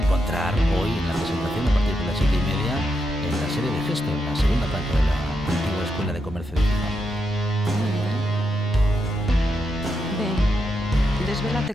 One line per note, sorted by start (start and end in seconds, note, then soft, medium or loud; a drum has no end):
0.00 0.55 G#2 loud
0.00 0.55 G#3 loud
0.00 kick medium
0.00 open hi-hat medium
0.33 snare soft
0.57 1.64 E2 medium
0.57 1.62 E2 medium
0.57 1.64 E3 loud
0.57 kick loud
1.12 snare loud
1.12 open hi-hat medium
1.65 2.18 G#2 loud
1.65 2.17 G#2 medium
1.65 2.19 G#3 medium
1.65 kick loud
2.20 2.75 C#2 loud
2.20 2.71 C#2 medium
2.20 2.75 C#3 loud
2.20 kick medium
2.20 open hi-hat medium
2.75 4.37 D2 medium
2.75 4.35 D2 loud
2.75 4.36 D3 loud
3.30 snare loud
3.30 open hi-hat medium
4.39 4.89 C#2 loud
4.39 4.92 C#2 medium
4.39 4.91 C#3 loud
4.39 kick loud
4.39 open hi-hat medium
4.93 5.43 D2 medium
4.93 5.46 D2 medium
4.93 5.46 D3 loud
4.93 kick loud
5.47 5.98 E2 loud
5.47 6.00 E2 medium
5.47 6.01 E3 medium
5.47 snare loud
5.47 open hi-hat medium
6.03 6.45 C#2 medium
6.03 6.53 C#2 medium
6.56 9.27 G#2 loud
6.56 9.25 G#2 loud
6.56 9.27 G#3 loud
6.56 kick medium
6.56 open hi-hat medium
7.65 snare loud
7.65 open hi-hat medium
8.74 kick loud
8.74 open hi-hat medium
9.04 snare soft
9.28 10.33 E2 medium
9.28 10.36 E2 medium
9.28 10.36 E3 loud
9.28 kick loud
9.83 snare loud
9.83 open hi-hat medium
10.38 10.89 G#2 medium
10.38 10.91 G#2 medium
10.38 10.91 G#3 loud
10.38 kick loud
10.92 11.43 C#2 medium
10.92 11.48 C#2 loud
10.92 11.48 C#3 loud
10.92 kick loud
10.92 open hi-hat medium
11.46 11.68 D2 medium
11.46 11.68 D3 loud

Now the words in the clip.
encontrar hoy en la presentación a partir de las siete y media en la sede de Gesto, en la segunda planta de la antigua Escuela de Comercio de Gijón. Muy bien. Ven, desvélate